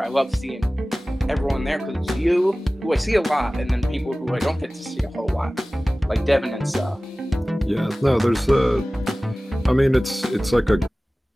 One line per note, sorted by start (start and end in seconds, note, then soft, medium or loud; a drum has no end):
0.00 1.16 G3 medium
0.00 1.17 C4 medium
0.00 1.17 D4 medium
0.00 1.17 B4 medium
0.04 muted clean electric guitar stroke soft
0.04 open hi-hat medium
0.20 0.28 C4 medium
0.34 kick loud
0.34 closed hi-hat medium
0.49 0.57 A3 medium
0.63 0.83 C2 medium
0.63 muted clean electric guitar stroke soft
0.63 kick medium
0.63 closed hi-hat medium
0.78 0.86 A3 medium
0.92 muted clean electric guitar stroke soft
0.92 snare loud
0.92 clap medium
0.92 closed hi-hat medium
0.92 tambourine medium
1.07 1.17 A1 medium
1.07 1.15 C4 medium
1.20 1.32 E1 medium
1.20 1.48 G3 medium
1.20 1.50 C4 medium
1.20 1.30 C4 medium
1.20 1.48 D4 medium
1.20 1.50 B4 medium
1.20 kick medium
1.20 closed hi-hat medium
1.37 1.46 D#1 medium
1.37 kick medium
1.49 1.71 E1 loud
1.49 3.79 G3 medium
1.49 3.79 D4 medium
1.49 1.59 D4 medium
1.49 3.79 F#4 medium
1.49 3.79 A4 medium
1.49 kick loud
1.49 closed hi-hat medium
1.79 1.88 E4 medium
1.79 closed hi-hat medium
1.95 2.04 E2 medium
1.95 muted clean electric guitar stroke soft
2.07 2.29 B1 medium
2.07 2.17 C4 medium
2.07 snare loud
2.07 clap loud
2.07 closed hi-hat medium
2.07 tambourine medium
2.37 muted clean electric guitar stroke soft
2.37 open hi-hat medium
2.53 2.61 B3 medium
2.67 kick loud
2.67 closed hi-hat medium
2.82 2.90 A3 medium
2.96 3.16 A1 loud
2.96 muted clean electric guitar stroke soft
2.96 kick medium
2.96 closed hi-hat medium
3.11 3.19 A3 medium
3.25 muted clean electric guitar stroke soft
3.25 snare loud
3.25 clap medium
3.25 closed hi-hat medium
3.25 tambourine medium
3.40 3.50 G1 medium
3.40 3.48 B3 medium
3.54 3.65 A#1 medium
3.54 3.63 B3 medium
3.54 closed hi-hat medium
3.69 3.79 B1 medium
3.69 kick medium
3.69 closed hi-hat medium
3.82 4.04 C2 loud
3.82 6.12 F3 medium
3.82 6.12 D4 medium
3.82 3.92 D4 medium
3.82 6.12 D#4 medium
3.82 6.12 A#4 medium
3.82 kick loud
3.82 closed hi-hat medium
3.99 closed hi-hat medium
4.12 4.21 D#4 medium
4.12 closed hi-hat medium
4.27 4.37 C3 medium
4.27 muted clean electric guitar stroke soft
4.40 4.62 E2 medium
4.40 4.50 C4 medium
4.40 snare loud
4.40 clap loud
4.40 closed hi-hat medium
4.40 tambourine medium
4.70 muted clean electric guitar stroke soft
4.70 open hi-hat medium
4.86 4.94 C4 medium
4.99 kick loud
4.99 closed hi-hat medium
5.15 5.23 A#3 medium
5.28 5.49 D#2 medium
5.28 muted clean electric guitar stroke soft
5.28 kick medium
5.28 closed hi-hat medium
5.44 5.52 A#3 medium
5.58 muted clean electric guitar stroke soft
5.58 snare loud
5.58 clap medium
5.58 closed hi-hat medium
5.58 tambourine medium
5.73 5.83 D2 medium
5.73 5.81 C4 medium
5.87 5.98 C2 medium
5.87 5.96 C4 medium
5.87 kick medium
5.87 closed hi-hat medium
6.02 6.12 C#2 medium
6.02 kick medium
6.15 6.36 D2 loud
6.15 7.30 G3 medium
6.15 6.25 D4 medium
6.15 7.30 E4 medium
6.15 7.30 F4 medium
6.15 7.31 C5 medium
6.15 kick loud
6.15 closed hi-hat medium
6.31 closed hi-hat medium
6.45 6.54 E4 medium
6.45 closed hi-hat medium
6.60 6.70 D3 medium
6.60 muted clean electric guitar stroke soft
6.73 6.95 G2 medium
6.73 6.83 C4 medium
6.73 snare loud
6.73 clap medium
6.73 closed hi-hat medium
6.73 tambourine medium
7.03 muted clean electric guitar stroke soft
7.03 open hi-hat medium
7.19 7.27 C4 medium
7.32 7.43 E2 loud
7.32 8.46 G#3 medium
7.32 8.46 D4 medium
7.32 8.47 E4 medium
7.32 8.47 B4 medium
7.32 kick loud
7.32 closed hi-hat medium
7.48 7.57 E3 loud
7.48 7.56 G#3 medium
7.61 muted clean electric guitar stroke soft
7.61 kick medium
7.61 closed hi-hat medium
7.77 7.87 E3 medium
7.77 7.85 G#3 medium
7.91 muted clean electric guitar stroke soft
7.91 clap medium
7.91 tambourine medium
8.06 8.16 E2 medium
8.06 8.14 B3 medium
8.20 8.31 G2 medium
8.20 8.29 B3 medium
8.20 clap medium
8.35 8.45 G#1 loud
8.35 clap medium
8.48 8.80 A1 medium
8.48 9.91 G3 medium
8.48 8.58 A3 medium
8.48 9.91 C4 medium
8.48 9.92 D4 medium
8.48 9.92 B4 medium
8.48 kick loud
8.48 crash medium
8.64 muted clean electric guitar stroke soft
8.78 8.87 C4 medium
8.78 closed hi-hat medium
8.94 9.03 A1 medium
8.94 closed hi-hat medium
9.06 9.13 A2 soft
9.06 9.16 C4 medium
9.06 snare loud
9.06 clap loud
9.06 closed hi-hat loud
9.06 tambourine medium
9.22 9.32 A2 loud
9.22 muted clean electric guitar stroke soft
9.36 open hi-hat medium
9.52 9.61 D2 medium
9.52 9.60 A3 medium
9.65 9.86 C2 medium
9.65 9.74 C4 medium
9.65 kick loud
9.65 closed hi-hat medium
9.94 10.80 G3 medium
9.94 10.82 C4 medium
9.94 10.80 D4 soft
9.94 10.82 B4 medium
9.94 muted clean electric guitar stroke soft
9.94 kick medium
9.94 closed hi-hat medium
10.10 10.18 C4 medium
10.23 snare loud
10.23 clap medium
10.23 closed hi-hat medium
10.23 tambourine loud
10.39 10.49 A1 medium
10.39 10.47 A3 medium
10.53 10.64 E1 medium
10.53 muted clean electric guitar stroke soft
10.53 closed hi-hat medium
10.68 10.78 D#1 medium
10.68 10.76 A3 medium
10.68 kick medium
10.81 10.88 E1 medium
10.81 10.88 G3 medium
10.81 10.88 D4 medium
10.81 10.88 E4 medium
10.81 10.88 F#4 medium
10.81 10.88 A4 medium
10.81 kick loud
10.81 closed hi-hat loud